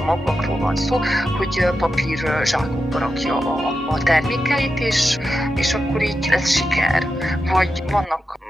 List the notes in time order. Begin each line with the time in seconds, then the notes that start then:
Already playing: F#1 F#3 C#4 D#4 F4
0.26 G#1 G#2 F#3 G#3 A#3 C#4 D#4 F#4 A#4, cajon bass
0.59 G#1 F#3 G#3 A#3 C#4 A#4, cajon slap
0.78 cajon slap
0.92 G#2 F#3 A#3 C#4 F4, cajon slap
1.26 G#1 F#3 A#3 C#4 F#4, cajon bass
1.60 A#1 G#2 F#3 A#3 C#4, cajon bass
1.93 C2 F#3 A#3 C#4, cajon slap
2.25 G#2 F#3 A#3 C#4, cajon slap
2.57 B1 D#3 A#3 B3 C#4 D#4 A#4, cajon bass, cajon slap
2.92 B2 D#3 A#3 C#4, cajon slap
3.07 cajon slap
3.23 D#3 A#3 C#4 D#4 F4 G#4, cajon slap
3.42 cajon slap
3.57 B2 D#3 A#3 C#4 F#4, cajon slap
3.74 cajon slap
3.91 B1 D#3 A#3 C#4, cajon bass
4.08 cajon slap
4.24 B2 D#3 A#3 C#4 F#4, cajon bass
4.42 cajon slap
4.57 B1 D#3 A#3 C#4 D#4, cajon slap
4.74 cajon slap
4.90 B2 D#3 A#3 C#4, cajon slap
5.08 cajon slap
5.23 B1 D#3 A#3 C#4, cajon slap
5.39 cajon slap
5.55 C#2 C#3 F3 C#4 D#4 C5, cajon bass
5.72 cajon slap
5.88 C#2 E3 F3 C#4 D#4 C5, cajon slap
5.95 F3
6.07 cajon slap
6.22 C#3 F3 C4 D#4, cajon slap
6.39 cajon slap
6.55 C#2 F3 C4 D#4 F4, cajon slap
6.72 cajon slap
6.88 C#2 C#3 F3 C4 D#4, cajon bass
7.06 cajon slap
7.21 D#2 F3 C4 D#4, cajon slap
7.38 cajon slap
7.54 C#3 F3 C4 D#4, cajon slap
7.72 cajon slap
7.88 C#2 F3 C4 D#4, cajon slap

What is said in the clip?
magvakról van szó, hogy papír zsákokba rakja a, a termékeit, és, és akkor így ez siker. Vagy vannak,